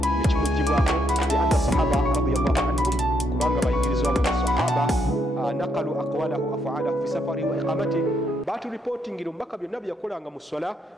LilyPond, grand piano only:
\new Staff \with { instrumentName = "Grand piano" } { \time 4/4 \key cis \phrygian \tempo 4 = 142 b''8. cis'''8. d'''8 cis'''8 b''8 a''8 gis''8 | b''8. cis'''8. d'''8 cis'''8 b''8 a''8 r8 | b''8. cis'''8. d'''8 cis'''8 b''8 a''8 gis''8 | b'8. cis''8. d''8 cis''8 b'8 a'8 r8 |
b'8. cis''8. d''8 cis''8 b'8 a'8 gis'8 | }